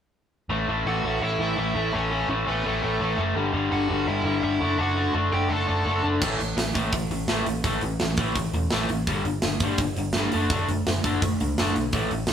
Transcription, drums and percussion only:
6.22 kick loud
6.22 crash loud
6.40 open hi-hat soft
6.58 snare loud
6.58 open hi-hat medium
6.75 kick medium
6.75 open hi-hat medium
6.92 kick loud
6.92 open hi-hat medium
7.11 open hi-hat medium
7.28 snare loud
7.28 open hi-hat medium
7.46 open hi-hat medium
7.64 kick loud
7.64 open hi-hat medium
7.81 open hi-hat soft
8.00 snare loud
8.00 open hi-hat medium
8.17 kick medium
8.17 open hi-hat medium
8.36 kick loud
8.36 open hi-hat medium
8.53 open hi-hat soft
8.71 snare loud
8.71 open hi-hat medium
8.89 open hi-hat soft
9.07 kick medium
9.07 open hi-hat medium
9.25 open hi-hat soft
9.42 snare loud
9.42 open hi-hat medium
9.60 kick medium
9.60 open hi-hat medium
9.78 kick loud
9.78 open hi-hat medium
9.96 open hi-hat medium
10.13 snare loud
10.13 open hi-hat medium
10.32 open hi-hat medium
10.50 kick loud
10.50 open hi-hat medium
10.69 open hi-hat medium
10.87 snare loud
10.87 open hi-hat medium
11.04 kick medium
11.04 open hi-hat medium
11.22 kick loud
11.22 open hi-hat medium
11.40 open hi-hat medium
11.58 snare loud
11.58 open hi-hat medium
11.76 open hi-hat soft
11.93 kick loud
11.93 open hi-hat medium
12.11 open hi-hat soft
12.27 snare loud
12.27 open hi-hat medium

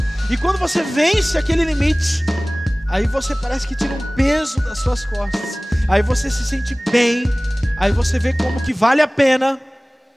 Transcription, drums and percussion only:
0.18 open hi-hat medium
0.37 closed hi-hat medium
0.56 closed hi-hat medium
0.75 snare loud
0.75 clap medium
0.75 closed hi-hat medium
0.85 cross-stick medium
0.94 closed hi-hat medium
1.14 kick loud
1.14 closed hi-hat medium
1.20 closed hi-hat medium
1.26 closed hi-hat medium
1.33 closed hi-hat medium
1.39 closed hi-hat medium
1.46 closed hi-hat medium
1.52 kick loud
1.52 closed hi-hat medium
1.71 open hi-hat medium
1.80 kick loud
1.90 closed hi-hat medium
2.09 closed hi-hat medium
2.28 snare loud
2.28 clap medium
2.28 closed hi-hat medium
2.38 cross-stick loud
2.47 closed hi-hat medium
2.67 kick loud
2.67 closed hi-hat medium
3.05 kick loud
3.05 closed hi-hat medium
3.24 open hi-hat medium
3.43 closed hi-hat medium
3.62 closed hi-hat medium
3.80 snare loud
3.80 clap medium
3.80 closed hi-hat medium
3.91 cross-stick loud
4.00 closed hi-hat medium
4.19 kick loud
4.19 closed hi-hat medium
4.26 closed hi-hat medium
4.32 closed hi-hat medium
4.38 closed hi-hat medium
4.45 closed hi-hat medium
4.51 closed hi-hat medium
4.58 kick loud
4.58 closed hi-hat medium
4.77 open hi-hat medium
4.86 kick loud
4.96 closed hi-hat medium
5.15 closed hi-hat medium
5.33 snare loud
5.33 clap medium
5.33 closed hi-hat medium
5.44 cross-stick loud
5.53 closed hi-hat medium
5.63 closed hi-hat soft
5.72 kick loud
5.72 closed hi-hat medium
5.82 closed hi-hat soft
6.10 kick loud
6.10 closed hi-hat medium
6.30 open hi-hat medium
6.49 closed hi-hat medium
6.68 closed hi-hat medium
6.86 snare loud
6.86 clap medium
6.86 closed hi-hat medium
6.96 cross-stick medium
7.06 closed hi-hat medium
7.25 kick loud
7.25 closed hi-hat medium
7.31 closed hi-hat medium
7.38 closed hi-hat medium
7.44 closed hi-hat medium
7.51 closed hi-hat medium
7.57 closed hi-hat medium
7.63 kick loud
7.63 closed hi-hat medium
7.83 open hi-hat medium
7.92 kick loud
8.02 closed hi-hat medium
8.21 closed hi-hat medium
8.39 snare loud
8.39 clap medium
8.39 closed hi-hat medium
8.49 cross-stick medium
8.58 closed hi-hat medium

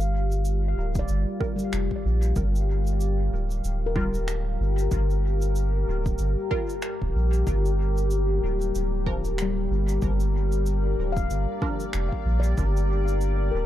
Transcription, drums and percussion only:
0.00 cabasa soft
0.32 cabasa medium
0.45 cabasa medium
0.95 kick loud
0.95 cabasa medium
1.08 cabasa medium
1.41 kick loud
1.59 cabasa medium
1.73 finger snap medium
1.73 cabasa medium
1.91 kick medium
2.22 cabasa medium
2.36 kick loud
2.36 cabasa medium
2.55 cabasa soft
2.87 cabasa medium
3.00 cabasa medium
3.51 cabasa medium
3.64 cabasa medium
3.96 kick loud
4.14 cabasa medium
4.28 finger snap medium
4.28 cabasa medium
4.78 cabasa medium
4.91 kick loud
4.91 cabasa medium
5.10 cabasa soft
5.42 cabasa medium
5.55 cabasa medium
6.06 kick loud
6.06 cabasa medium
6.18 cabasa medium
6.51 kick loud
6.69 cabasa soft
6.82 finger snap medium
6.82 cabasa medium
7.02 kick medium
7.33 cabasa medium
7.47 kick loud
7.47 cabasa medium
7.65 cabasa soft
7.97 cabasa medium
8.11 cabasa medium
8.61 cabasa medium
8.75 cabasa medium
9.06 kick loud
9.25 cabasa medium
9.38 finger snap medium
9.38 cabasa medium
9.88 cabasa medium
10.02 kick loud
10.02 cabasa medium
10.20 cabasa soft
10.52 cabasa medium
10.66 cabasa medium
11.17 kick loud
11.17 cabasa medium
11.30 cabasa medium
11.62 kick loud
11.80 cabasa medium
11.93 finger snap medium
11.93 cabasa medium
12.12 kick medium
12.43 cabasa medium
12.57 kick loud
12.57 cabasa medium
12.77 cabasa soft
13.08 cabasa medium
13.21 cabasa medium

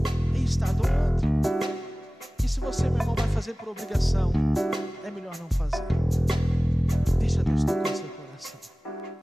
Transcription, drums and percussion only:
0.05 cross-stick medium
0.05 shaker medium
0.66 shaker medium
0.83 kick medium
0.83 shaker soft
1.44 shaker medium
1.61 cross-stick medium
1.61 shaker medium
2.22 shaker medium
2.39 kick loud
2.39 shaker medium
3.00 low woodblock medium
3.00 shaker medium
3.17 cross-stick medium
3.17 shaker medium
3.78 shaker medium
3.95 kick medium
3.95 shaker medium
4.56 shaker medium
4.73 cross-stick medium
4.73 shaker medium
5.34 shaker medium
5.51 kick loud
5.51 shaker medium
5.73 low woodblock medium
6.11 shaker medium
6.28 cross-stick medium
6.28 shaker medium
6.90 shaker medium
7.06 kick medium
7.06 shaker medium
7.68 shaker medium
7.85 cross-stick medium
7.85 shaker medium
8.45 shaker medium
8.62 shaker medium

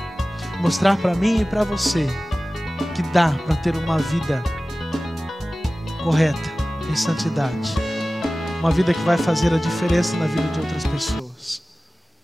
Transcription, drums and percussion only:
0.20 kick loud
0.20 closed hi-hat medium
0.43 snare soft
0.43 closed hi-hat medium
0.66 snare loud
0.66 closed hi-hat medium
0.90 closed hi-hat medium
1.13 closed hi-hat soft
1.37 kick loud
1.37 closed hi-hat medium
1.61 closed hi-hat medium
1.85 snare loud
1.85 closed hi-hat medium
2.09 closed hi-hat medium
2.32 kick loud
2.32 closed hi-hat medium
2.56 closed hi-hat medium
2.80 snare loud
2.80 closed hi-hat medium
3.04 snare soft
3.04 closed hi-hat medium
3.27 closed hi-hat medium
3.51 kick loud
3.51 closed hi-hat medium
3.74 closed hi-hat medium
3.99 snare medium
3.99 closed hi-hat medium
4.23 snare soft
4.23 closed hi-hat medium
4.46 kick loud
4.46 closed hi-hat medium
4.70 snare soft
4.70 closed hi-hat medium
4.93 snare loud
4.93 closed hi-hat medium
5.17 closed hi-hat medium
5.40 closed hi-hat medium
5.64 kick loud
5.64 closed hi-hat medium
5.88 closed hi-hat medium
6.12 snare loud
6.12 closed hi-hat medium
6.36 closed hi-hat medium
6.59 kick loud
6.59 snare soft
6.59 closed hi-hat medium
6.83 snare soft
6.83 closed hi-hat medium
7.07 snare medium
7.19 high tom medium
7.43 snare medium
7.54 floor tom medium
7.65 floor tom medium
7.77 kick loud
7.77 crash loud
8.00 ride medium
8.23 snare loud
8.23 ride loud
8.47 snare soft
8.47 ride medium
8.71 kick loud
8.71 snare soft
8.71 ride loud
8.94 snare soft
8.94 ride medium
9.18 snare loud
9.18 ride loud
9.42 kick medium
9.42 ride medium
9.66 ride medium
9.89 kick loud
9.89 ride loud
10.14 ride medium
10.37 snare loud
10.37 ride medium
10.62 snare soft
10.62 ride medium
10.85 kick loud
10.85 ride loud
11.09 kick medium
11.09 ride medium

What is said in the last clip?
Mostrar para mim e para você que dá para ter uma vida correta, em santidade uma vida que vai fazer a diferença na vida de outras pessoas.